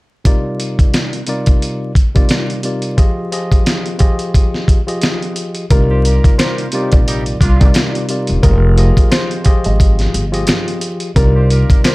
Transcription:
0.24 tine electric piano C3 G3 D#4 F4 A#4 D5, kick, closed hi-hat
0.60 closed hi-hat
0.79 kick, closed hi-hat
0.94 snare, closed hi-hat
1.13 closed hi-hat
1.27 tine electric piano C3 G3 D#4 F4 A#4 D5, closed hi-hat
1.46 kick, closed hi-hat
1.62 closed hi-hat
1.95 kick, closed hi-hat
2.14 tine electric piano C3 G3 D#4 F4 A#4 D5, kick, closed hi-hat
2.29 snare, closed hi-hat
2.50 closed hi-hat
2.63 tine electric piano C3 G3 D#4 F4 A#4 D5, closed hi-hat
2.82 closed hi-hat
2.97 tine electric piano F3 F4 G4 G#4 D#5, kick, closed hi-hat
3.31 tine electric piano F3 F4 G4 G#4 D#5, closed hi-hat
3.52 kick, closed hi-hat
3.66 snare, closed hi-hat
3.86 closed hi-hat
3.98 tine electric piano F3 F4 G4 G#4 D#5, kick, closed hi-hat
4.19 closed hi-hat
4.34 kick, closed hi-hat
4.54 snare
4.68 kick, closed hi-hat
4.86 tine electric piano F3 F4 G4 G#4 D#5, closed hi-hat
5.02 snare, closed hi-hat
5.22 closed hi-hat
5.36 closed hi-hat
5.55 closed hi-hat
5.70 upright bass C2, tine electric piano C3 G3 D#4 F4 A#4 D5, upright piano A#4, kick, closed hi-hat
5.90 horn section F4 G4 C5
6.05 horn section F4 G4 A#4, closed hi-hat
6.24 kick, closed hi-hat
6.38 horn section F4 G4 A#4, upright piano C5, finger snap, snare, closed hi-hat
6.58 closed hi-hat
6.72 tine electric piano C3 G3 D#4 F4 A#4 D5, horn section G3 D#4 G4, closed hi-hat
6.92 upright bass A#1, upright piano D5, kick, closed hi-hat
7.07 horn section G3 D#4 G4, closed hi-hat
7.26 closed hi-hat
7.40 upright bass C2, horn section A#3 D4 F4, kick, closed hi-hat
7.59 tine electric piano C3 G3 D#4 F4 A#4 D5, kick, closed hi-hat
7.74 finger snap, snare, closed hi-hat
7.95 closed hi-hat
8.08 tine electric piano C3 G3 D#4 F4 A#4 D5, closed hi-hat
8.27 upright bass E1, closed hi-hat
8.42 upright bass F1, tine electric piano F3 F4 G4 G#4 D#5, upright piano A#4, kick, closed hi-hat
8.77 tine electric piano F3 F4 G4 G#4 D#5, closed hi-hat
8.97 kick, closed hi-hat
9.11 upright piano C5, finger snap, snare, closed hi-hat
9.31 closed hi-hat
9.44 tine electric piano F3 F4 G4 G#4 D#5, kick, closed hi-hat
9.64 upright bass G#1, upright piano D#5, closed hi-hat
9.80 kick, closed hi-hat
9.99 snare, closed hi-hat
10.14 upright bass G1, closed hi-hat
10.32 tine electric piano F3 F4 G4 G#4 D#5, closed hi-hat
10.47 finger snap, snare, closed hi-hat
10.68 closed hi-hat
10.81 closed hi-hat
11.00 closed hi-hat
11.15 upright bass C2, tine electric piano C3 G3 D#4 F4 A#4 D5, upright piano A#4, kick, closed hi-hat
11.35 horn section F4 G4 C5
11.50 horn section F4 G4 A#4, closed hi-hat
11.70 kick, closed hi-hat
11.84 horn section F4 G4 A#4, upright piano C5, finger snap, snare, closed hi-hat

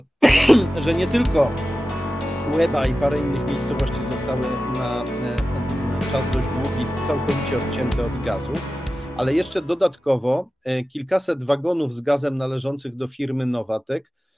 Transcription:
0.29 fingered electric bass F#1, clean electric guitar F#2, string section F#3 E4 A4, kick, closed hi-hat
0.61 clean electric guitar C#3, closed hi-hat
0.93 clean electric guitar A3, closed hi-hat
1.25 clean electric guitar E3, kick, closed hi-hat
1.57 clean electric guitar A3, closed hi-hat
1.89 clean electric guitar F#4, closed hi-hat
2.21 clean electric guitar C#4, closed hi-hat
2.53 clean electric guitar A3, closed hi-hat
2.84 fingered electric bass B1, clean electric guitar B2, string section A3 D4 B4, kick, closed hi-hat
3.16 clean electric guitar F#3, closed hi-hat
3.48 clean electric guitar A3, closed hi-hat
3.79 clean electric guitar F#3, kick, closed hi-hat
4.11 clean electric guitar A3, closed hi-hat
4.43 clean electric guitar F#4, closed hi-hat
4.75 clean electric guitar D4, closed hi-hat
5.06 clean electric guitar A3, closed hi-hat
5.38 fingered electric bass F#1, clean electric guitar F#2, string section F#3 E4 A4, kick, closed hi-hat
5.69 clean electric guitar C#3, closed hi-hat
6.01 clean electric guitar A3, snare, closed hi-hat
6.33 clean electric guitar E3, kick, closed hi-hat
6.65 clean electric guitar A3, closed hi-hat
6.97 clean electric guitar F#4, closed hi-hat
7.29 clean electric guitar C#4, snare, closed hi-hat
7.60 clean electric guitar A3, closed hi-hat
7.91 fingered electric bass C#2, clean electric guitar C#3, string section E3 C#4 B4, kick, closed hi-hat
8.24 clean electric guitar E3, closed hi-hat
8.55 clean electric guitar G#3, snare, closed hi-hat
8.86 clean electric guitar E3, kick, closed hi-hat
9.18 clean electric guitar G#3, closed hi-hat
9.50 clean electric guitar E4, closed hi-hat
9.82 clean electric guitar B3, high tom
10.13 clean electric guitar G#3, mid tom
10.30 floor tom

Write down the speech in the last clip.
że nie tylko Łeba i parę innych miejscowości zostały na czas dość długi całkowicie odcięte od gazu, ale jeszcze dodatkowo e, kilkaset wagonów z gazem należących do firmy Nowatek